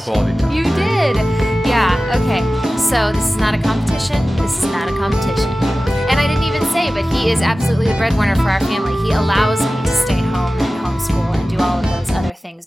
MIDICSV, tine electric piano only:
0, 0, Header, 1, 2, 480
1, 0, Start_track
1, 0, Tempo, 497100
1, 149, Time_signature, 4, 2, 24, 8
1, 11877, End_track
2, 0, Start_track
2, 0, Title_t, "Tine electric piano"
2, 0, Program_c, 0, 4
2, 139, Note_on_c, 0, 60, 101
2, 141, Note_on_c, 0, 57, 115
2, 142, Note_on_c, 0, 64, 126
2, 422, Note_off_c, 0, 60, 0
2, 423, Note_off_c, 0, 57, 0
2, 424, Note_off_c, 0, 64, 0
2, 619, Note_on_c, 0, 57, 79
2, 619, Note_on_c, 0, 60, 62
2, 620, Note_on_c, 0, 64, 76
2, 903, Note_off_c, 0, 57, 0
2, 903, Note_off_c, 0, 60, 0
2, 903, Note_off_c, 0, 64, 0
2, 1100, Note_on_c, 0, 57, 77
2, 1102, Note_on_c, 0, 60, 67
2, 1102, Note_on_c, 0, 64, 75
2, 1244, Note_off_c, 0, 57, 0
2, 1245, Note_off_c, 0, 60, 0
2, 1245, Note_off_c, 0, 64, 0
2, 1337, Note_on_c, 0, 60, 60
2, 1339, Note_on_c, 0, 57, 74
2, 1341, Note_on_c, 0, 64, 72
2, 1483, Note_off_c, 0, 60, 0
2, 1484, Note_off_c, 0, 57, 0
2, 1485, Note_off_c, 0, 64, 0
2, 1582, Note_on_c, 0, 57, 79
2, 1583, Note_on_c, 0, 60, 71
2, 1586, Note_on_c, 0, 64, 85
2, 1865, Note_off_c, 0, 57, 0
2, 1865, Note_off_c, 0, 60, 0
2, 1867, Note_off_c, 0, 64, 0
2, 2067, Note_on_c, 0, 60, 86
2, 2068, Note_on_c, 0, 57, 98
2, 2069, Note_on_c, 0, 64, 115
2, 2347, Note_off_c, 0, 60, 0
2, 2348, Note_off_c, 0, 57, 0
2, 2349, Note_off_c, 0, 64, 0
2, 2553, Note_on_c, 0, 57, 73
2, 2553, Note_on_c, 0, 60, 74
2, 2555, Note_on_c, 0, 64, 84
2, 2830, Note_off_c, 0, 57, 0
2, 2830, Note_off_c, 0, 60, 0
2, 2832, Note_off_c, 0, 64, 0
2, 3030, Note_on_c, 0, 57, 78
2, 3030, Note_on_c, 0, 64, 82
2, 3034, Note_on_c, 0, 60, 62
2, 3170, Note_off_c, 0, 57, 0
2, 3170, Note_off_c, 0, 64, 0
2, 3172, Note_off_c, 0, 60, 0
2, 3281, Note_on_c, 0, 57, 81
2, 3284, Note_on_c, 0, 60, 74
2, 3284, Note_on_c, 0, 64, 94
2, 3415, Note_off_c, 0, 57, 0
2, 3417, Note_off_c, 0, 60, 0
2, 3417, Note_off_c, 0, 64, 0
2, 3517, Note_on_c, 0, 60, 84
2, 3520, Note_on_c, 0, 57, 93
2, 3525, Note_on_c, 0, 64, 99
2, 3792, Note_off_c, 0, 60, 0
2, 3794, Note_off_c, 0, 57, 0
2, 3796, Note_off_c, 0, 64, 0
2, 3985, Note_on_c, 0, 55, 126
2, 3991, Note_on_c, 0, 59, 109
2, 3993, Note_on_c, 0, 64, 127
2, 4266, Note_off_c, 0, 55, 0
2, 4269, Note_off_c, 0, 59, 0
2, 4270, Note_off_c, 0, 64, 0
2, 4459, Note_on_c, 0, 64, 82
2, 4460, Note_on_c, 0, 59, 62
2, 4461, Note_on_c, 0, 55, 78
2, 4743, Note_off_c, 0, 64, 0
2, 4744, Note_off_c, 0, 55, 0
2, 4744, Note_off_c, 0, 59, 0
2, 4952, Note_on_c, 0, 59, 72
2, 4954, Note_on_c, 0, 55, 81
2, 4958, Note_on_c, 0, 64, 83
2, 5090, Note_off_c, 0, 59, 0
2, 5092, Note_off_c, 0, 55, 0
2, 5093, Note_off_c, 0, 64, 0
2, 5190, Note_on_c, 0, 59, 62
2, 5194, Note_on_c, 0, 55, 62
2, 5194, Note_on_c, 0, 67, 83
2, 5330, Note_off_c, 0, 59, 0
2, 5331, Note_off_c, 0, 55, 0
2, 5332, Note_off_c, 0, 67, 0
2, 5419, Note_on_c, 0, 55, 72
2, 5421, Note_on_c, 0, 64, 91
2, 5423, Note_on_c, 0, 59, 68
2, 5703, Note_off_c, 0, 55, 0
2, 5704, Note_off_c, 0, 64, 0
2, 5705, Note_off_c, 0, 59, 0
2, 5907, Note_on_c, 0, 55, 104
2, 5912, Note_on_c, 0, 59, 92
2, 5915, Note_on_c, 0, 64, 105
2, 6187, Note_off_c, 0, 55, 0
2, 6189, Note_off_c, 0, 59, 0
2, 6190, Note_off_c, 0, 64, 0
2, 6385, Note_on_c, 0, 55, 70
2, 6387, Note_on_c, 0, 59, 61
2, 6389, Note_on_c, 0, 64, 79
2, 6665, Note_off_c, 0, 55, 0
2, 6666, Note_off_c, 0, 59, 0
2, 6667, Note_off_c, 0, 64, 0
2, 6866, Note_on_c, 0, 55, 75
2, 6871, Note_on_c, 0, 66, 78
2, 6874, Note_on_c, 0, 59, 68
2, 7007, Note_off_c, 0, 55, 0
2, 7009, Note_off_c, 0, 66, 0
2, 7011, Note_off_c, 0, 59, 0
2, 7094, Note_on_c, 0, 55, 75
2, 7096, Note_on_c, 0, 59, 81
2, 7099, Note_on_c, 0, 64, 84
2, 7241, Note_off_c, 0, 55, 0
2, 7242, Note_off_c, 0, 59, 0
2, 7243, Note_off_c, 0, 64, 0
2, 7328, Note_on_c, 0, 55, 95
2, 7333, Note_on_c, 0, 59, 81
2, 7335, Note_on_c, 0, 64, 98
2, 7616, Note_off_c, 0, 55, 0
2, 7619, Note_off_c, 0, 59, 0
2, 7620, Note_off_c, 0, 64, 0
2, 7817, Note_on_c, 0, 60, 103
2, 7823, Note_on_c, 0, 57, 119
2, 7823, Note_on_c, 0, 64, 127
2, 8101, Note_off_c, 0, 60, 0
2, 8103, Note_off_c, 0, 57, 0
2, 8104, Note_off_c, 0, 64, 0
2, 8306, Note_on_c, 0, 57, 71
2, 8310, Note_on_c, 0, 60, 72
2, 8310, Note_on_c, 0, 64, 79
2, 8585, Note_off_c, 0, 57, 0
2, 8587, Note_off_c, 0, 60, 0
2, 8587, Note_off_c, 0, 64, 0
2, 8770, Note_on_c, 0, 57, 79
2, 8777, Note_on_c, 0, 60, 64
2, 8778, Note_on_c, 0, 62, 73
2, 8918, Note_off_c, 0, 57, 0
2, 8921, Note_off_c, 0, 60, 0
2, 8921, Note_off_c, 0, 62, 0
2, 9022, Note_on_c, 0, 57, 68
2, 9025, Note_on_c, 0, 64, 74
2, 9028, Note_on_c, 0, 60, 61
2, 9164, Note_off_c, 0, 57, 0
2, 9165, Note_off_c, 0, 64, 0
2, 9166, Note_off_c, 0, 60, 0
2, 9268, Note_on_c, 0, 57, 72
2, 9268, Note_on_c, 0, 64, 82
2, 9273, Note_on_c, 0, 60, 69
2, 9545, Note_off_c, 0, 57, 0
2, 9545, Note_off_c, 0, 64, 0
2, 9548, Note_off_c, 0, 60, 0
2, 9742, Note_on_c, 0, 57, 101
2, 9744, Note_on_c, 0, 60, 102
2, 9751, Note_on_c, 0, 64, 108
2, 10023, Note_off_c, 0, 57, 0
2, 10023, Note_off_c, 0, 60, 0
2, 10027, Note_off_c, 0, 64, 0
2, 10238, Note_on_c, 0, 57, 79
2, 10238, Note_on_c, 0, 60, 67
2, 10242, Note_on_c, 0, 64, 84
2, 10510, Note_off_c, 0, 57, 0
2, 10510, Note_off_c, 0, 60, 0
2, 10512, Note_off_c, 0, 64, 0
2, 10712, Note_on_c, 0, 57, 74
2, 10712, Note_on_c, 0, 64, 78
2, 10715, Note_on_c, 0, 60, 64
2, 10848, Note_off_c, 0, 57, 0
2, 10848, Note_off_c, 0, 64, 0
2, 10850, Note_off_c, 0, 60, 0
2, 10947, Note_on_c, 0, 60, 70
2, 10950, Note_on_c, 0, 57, 78
2, 10951, Note_on_c, 0, 64, 95
2, 11086, Note_off_c, 0, 60, 0
2, 11087, Note_off_c, 0, 57, 0
2, 11088, Note_off_c, 0, 64, 0
2, 11185, Note_on_c, 0, 57, 98
2, 11190, Note_on_c, 0, 60, 85
2, 11194, Note_on_c, 0, 64, 94
2, 11464, Note_off_c, 0, 57, 0
2, 11466, Note_off_c, 0, 60, 0
2, 11468, Note_off_c, 0, 64, 0
2, 11677, Note_on_c, 0, 59, 123
2, 11679, Note_on_c, 0, 64, 127
2, 11681, Note_on_c, 0, 55, 122
2, 11877, Note_off_c, 0, 55, 0
2, 11877, Note_off_c, 0, 59, 0
2, 11877, Note_off_c, 0, 64, 0
2, 11877, End_track
0, 0, End_of_file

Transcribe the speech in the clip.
Oh, quality time. You There you did. Yeah. Okay. So this is not a competition. This is not a competition. and I didn't even say, but he is absolutely the breadwinner for our family. He allows me to stay home and homeschool and do all of those other things